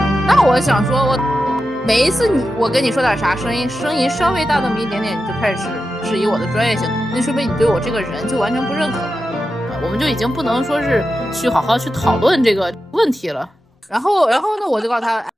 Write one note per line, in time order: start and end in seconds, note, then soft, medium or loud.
0.00 0.68 D3 medium
0.00 1.86 F3 loud
0.00 0.28 G3 loud
0.00 0.68 D4 medium
0.00 0.29 F4 medium
0.00 0.30 G4 loud
0.00 1.86 F5 medium
0.00 0.27 G5 loud
0.00 0.27 G6 loud
0.10 0.68 A#4 medium
0.29 0.66 F3 medium
0.29 0.37 F3 medium
0.29 0.43 A#3 medium
0.29 0.42 F4 medium
0.29 0.66 F4 medium
0.29 0.37 F4 medium
0.29 1.05 F4 medium
0.29 0.37 A#4 medium
0.29 0.66 F5 medium
0.29 0.67 F6 medium
0.48 0.68 A#3 medium
0.66 0.99 C2 medium
0.66 1.22 C3 loud
0.66 1.84 C3 medium
0.66 1.04 D3 medium
0.66 1.07 D4 medium
0.66 1.05 D5 medium
0.66 1.05 D6 loud
0.86 2.03 C4 medium
1.05 2.24 C3 medium
1.05 1.44 D3 medium
1.05 1.21 A3 medium
1.05 2.25 C4 medium
1.05 1.20 F4 medium
1.05 1.46 F4 medium
1.05 1.13 A4 medium
1.05 1.13 C5 medium
1.05 2.01 C5 medium
1.05 2.24 C6 medium
1.27 1.86 A4 medium
1.46 1.85 C3 medium
1.46 1.60 A3 medium
1.46 1.60 F4 medium
1.46 1.86 F4 medium
1.46 1.54 A4 medium
1.46 1.54 C5 medium
1.66 1.86 A3 medium
1.84 2.16 C2 medium
1.84 2.40 C3 medium
1.84 3.04 C3 medium
1.84 2.24 E3 medium
2.04 4.18 C4 soft
2.23 2.44 A#2 medium
2.23 2.64 G3 medium
2.23 2.39 G3 soft
2.23 2.45 A#3 medium
2.23 2.39 E4 medium
2.23 2.64 E4 soft
2.23 2.31 G4 medium
2.23 2.44 A#4 medium
2.23 2.31 C5 medium
2.23 2.44 A#5 medium
2.44 2.64 A2 medium
2.44 2.63 A3 medium
2.44 3.04 G4 medium
2.44 2.64 A4 medium
2.44 2.64 A5 medium
2.63 2.71 A#2 medium
2.63 3.02 E3 medium
2.63 2.78 G3 medium
2.63 2.83 A#3 medium
2.63 2.78 E4 medium
2.63 3.04 E4 soft
2.63 2.71 G4 medium
2.63 2.83 A#4 medium
2.63 2.72 C5 medium
2.63 2.84 A#5 medium
2.83 2.91 C3 medium
2.83 3.04 G3 soft
2.83 3.04 C4 medium
2.83 3.02 C5 medium
2.83 3.02 C6 medium
3.02 3.34 A1 medium
3.02 4.18 A2 medium
3.02 3.39 D3 medium
3.02 3.42 D4 medium
3.02 3.39 D5 medium
3.02 3.40 D6 loud
3.21 4.18 A3 medium
3.40 3.79 C3 medium
3.40 3.48 F3 medium
3.40 3.55 F3 medium
3.40 3.81 C4 medium
3.40 3.49 C4 medium
3.40 3.48 F4 medium
3.40 3.55 F4 medium
3.40 3.79 F4 medium
3.40 3.79 C5 medium
3.40 3.49 C5 medium
3.40 3.80 C6 medium
3.60 4.18 C5 medium
3.79 4.16 F3 medium
3.79 3.93 F3 medium
3.79 3.88 F3 medium
3.79 3.88 C4 medium
3.79 4.15 F4 medium
3.79 3.88 F4 medium
3.79 3.93 F4 medium
3.79 4.18 F4 soft
3.79 3.88 C5 medium
3.79 4.16 F5 medium
3.79 4.16 F6 medium
3.99 4.18 F3 medium
4.16 4.47 G1 medium
4.16 5.29 G2 medium
4.16 4.53 A#3 medium
4.16 4.52 A#4 medium
4.16 4.52 A#5 medium
4.16 4.53 A#6 loud
4.34 5.29 E3 medium
4.52 4.61 G3 medium
4.52 4.92 G3 medium
4.52 4.67 G3 soft
4.52 4.61 E4 medium
4.52 4.67 E4 soft
4.52 4.91 E4 soft
4.52 4.61 G4 medium
4.52 4.93 G4 medium
4.52 4.91 G5 medium
4.52 4.92 G6 medium
4.73 5.29 G4 medium
4.91 5.00 G3 medium
4.91 5.05 G3 medium
4.91 5.28 A3 medium
4.91 5.00 E4 medium
4.91 5.00 E4 soft
4.91 5.29 E4 medium
4.91 5.05 E4 medium
4.91 5.00 G4 medium
4.91 5.29 A4 medium
4.91 5.27 A5 medium
4.91 5.28 A6 medium
5.11 5.29 G3 soft
5.28 5.58 F1 medium
5.28 6.40 F2 medium
5.28 5.64 G3 medium
5.28 5.66 G4 medium
5.28 5.65 G5 medium
5.28 5.64 G6 loud
5.46 6.40 C3 medium
5.64 6.02 F3 medium
5.64 5.72 A3 medium
5.64 5.78 A3 soft
5.64 5.72 C4 medium
5.64 5.78 C4 medium
5.64 5.73 F4 medium
5.64 6.02 F4 medium
5.64 6.04 F4 medium
5.64 5.73 C5 soft
5.64 6.02 F5 medium
5.64 6.02 F6 medium
5.84 6.40 A4 medium
6.02 6.15 A3 medium
6.02 6.38 A3 medium
6.02 6.11 A3 medium
6.02 6.15 C4 medium
6.02 6.10 C4 medium
6.02 6.11 F4 medium
6.02 6.40 F4 medium
6.02 6.37 A4 medium
6.02 6.11 C5 medium
6.02 6.38 A5 medium
6.02 6.38 A6 medium
6.21 6.40 A3 medium
6.38 6.68 E1 medium
6.38 7.49 E2 medium
6.38 6.74 C4 medium
6.38 6.73 C5 medium
6.38 6.73 C6 medium
6.38 6.74 C7 loud
6.56 7.49 E3 soft
6.74 7.11 A3 medium
6.74 6.82 A#3 medium
6.74 6.88 A#3 soft
6.74 6.82 C4 medium
6.74 6.88 C4 medium
6.74 6.82 G4 medium
6.74 7.11 G4 medium
6.74 7.14 A4 medium
6.74 6.82 C5 medium
6.74 7.11 A5 medium
6.74 7.12 A6 loud
7.12 7.20 A#3 medium
7.12 7.48 A#3 medium
7.12 7.25 A#3 medium
7.12 7.25 C4 medium
7.12 7.20 C4 medium
7.12 7.20 G4 medium
7.12 7.49 G4 medium
7.12 7.49 A#4 medium
7.12 7.20 C5 medium
7.12 7.47 A#5 medium
7.12 7.48 A#6 medium
7.31 7.49 A#3 medium
7.47 7.78 F1 medium
7.47 8.58 F2 medium
7.47 7.99 F2 medium
7.47 7.84 D3 medium
7.47 7.86 D4 medium
7.47 7.83 D5 medium
7.47 7.83 D6 loud
7.65 8.58 C3 medium
7.84 8.21 C3 medium
7.84 7.97 A3 medium
7.84 7.92 A3 medium
7.84 7.97 C4 medium
7.84 7.92 C4 medium
7.84 8.23 C4 medium
7.84 7.92 F4 medium
7.84 8.20 F4 medium
7.84 8.21 C5 medium
7.84 7.92 C5 medium
7.84 8.21 C6 medium
8.03 8.58 A4 medium
8.21 8.57 F3 medium
8.21 8.34 A3 medium
8.21 8.30 A3 medium
8.21 8.34 C4 medium
8.21 8.30 C4 medium
8.21 8.29 F4 medium
8.21 8.56 F4 medium
8.21 8.93 F4 medium
8.21 8.29 C5 medium
8.21 8.56 F5 medium
8.21 8.57 F6 loud
8.40 8.58 A3 medium
8.57 8.87 A#1 medium
8.57 9.69 A#2 medium
8.57 8.93 G3 medium
8.57 8.95 G4 medium
8.57 8.93 G5 medium
8.57 8.93 G6 loud
8.75 10.83 F3 medium
8.93 9.02 F3 medium
8.93 9.13 F3 medium
8.93 9.07 A#3 medium
8.93 9.07 D4 soft
8.93 9.02 D4 medium
8.93 9.14 F4 medium
8.93 9.01 F4 medium
8.93 9.31 F4 medium
8.93 9.01 A#4 medium
8.93 9.12 F5 medium
8.93 9.12 F6 loud
9.12 9.32 E3 medium
9.12 9.31 E4 medium
9.12 9.70 A#4 medium
9.12 9.32 E5 medium
9.12 9.31 E6 medium
9.31 9.50 D3 medium
9.31 9.39 F3 medium
9.31 9.45 A#3 medium
9.31 9.40 D4 medium
9.31 9.50 D4 medium
9.31 9.45 D4 medium
9.31 10.04 F4 medium
9.31 9.40 F4 medium
9.31 9.40 A#4 medium
9.31 9.50 D5 medium
9.31 9.50 D6 loud
9.50 9.68 A#2 medium
9.50 9.69 A#3 medium
9.50 9.70 A#3 medium
9.50 9.67 A#4 medium
9.50 9.68 A#5 medium
9.68 9.99 C2 medium
9.68 10.80 C3 medium
9.68 10.44 C3 medium
9.68 10.17 C4 medium
9.68 10.20 C5 medium
9.68 10.43 C6 loud
9.86 13.24 C4 medium
10.05 10.14 F3 medium
10.05 10.19 A3 medium
10.05 10.14 C4 medium
10.05 10.19 F4 medium
10.05 10.44 F4 medium
10.05 10.14 F4 medium
10.05 10.14 A4 medium
10.25 10.83 A4 medium
10.44 10.52 F3 medium
10.44 10.81 F3 medium
10.44 10.58 A3 medium
10.44 10.52 C4 medium
10.44 10.52 F4 medium
10.44 10.58 F4 medium
10.44 10.83 F4 medium
10.44 10.52 A4 medium
10.44 10.81 F5 medium
10.44 10.80 F6 medium
10.63 10.83 A3 medium
10.81 11.13 C2 medium
10.81 12.04 C3 medium
10.81 11.60 E3 medium
10.81 11.61 E4 medium
10.81 11.62 E5 medium
10.81 11.61 E6 loud
11.00 12.04 G3 soft
11.19 11.27 A#3 medium
11.19 11.35 A#3 soft
11.19 11.27 C4 medium
11.19 11.27 G4 soft
11.19 11.35 G4 soft
11.19 11.27 C5 soft
11.41 12.05 A#4 medium
11.61 12.02 C3 medium
11.61 11.69 A#3 medium
11.61 11.76 A#3 medium
11.61 11.69 C4 soft
11.61 12.02 C4 medium
11.61 11.76 G4 medium
11.61 11.69 G4 medium
11.61 12.04 G4 soft
11.61 12.03 C5 medium
11.61 11.69 C5 medium
11.61 12.03 C6 medium
11.83 12.04 A#3 soft
11.99 12.20 F2 medium
11.99 12.24 F2 medium
11.99 12.24 F3 medium
11.99 12.24 A3 medium
11.99 12.19 C4 medium
11.99 12.19 F4 medium
11.99 12.24 F4 medium
11.99 12.18 A4 medium
11.99 12.24 A4 medium
11.99 12.24 C5 medium
11.99 12.24 F5 medium
11.99 12.24 F6 medium
12.04 12.24 C5 medium
12.04 12.24 F5 medium